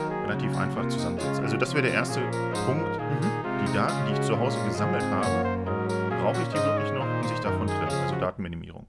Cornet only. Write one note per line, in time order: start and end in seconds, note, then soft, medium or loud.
0.10 0.30 G#4 medium
0.31 0.53 F#4 medium
0.54 0.78 F#4 medium
0.76 0.97 F4 medium
0.98 1.08 D#4 medium
1.20 1.42 F4 medium
1.42 1.66 F#4 medium
1.64 1.86 F4 medium
1.87 2.10 F4 medium
2.09 2.31 G#4 medium
2.32 2.55 A#4 medium
2.54 2.75 C5 medium
2.76 3.00 A#4 medium
2.99 3.20 G#4 medium
3.21 3.43 G#4 medium
3.44 3.68 F4 medium
3.67 3.87 D#4 medium
3.87 4.12 F4 medium
4.10 4.32 F#4 medium
4.33 4.54 F4 medium
4.55 4.77 F4 medium
4.78 5.21 G#4 medium
5.21 5.43 C#5 medium
5.44 5.54 C5 medium
5.65 5.88 A#4 medium
5.89 6.10 A#4 medium
6.10 6.20 G#4 medium
6.33 6.43 F#4 medium
6.55 6.79 D#5 loud
6.78 7.00 C#5 medium
7.01 7.22 C5 medium
7.23 7.45 C5 medium
7.45 7.55 A#4 medium
7.67 7.89 G#4 medium
7.91 8.12 G#4 medium
8.12 8.22 F#4 medium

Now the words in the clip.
relativ einfach zusammensetzen. Also das wäre der erste Punkt. Mhm. Die Daten, die ich zu Hause gesammelt habe, brauche ich die wirklich noch und sich davon trennen, also Datenminimierung.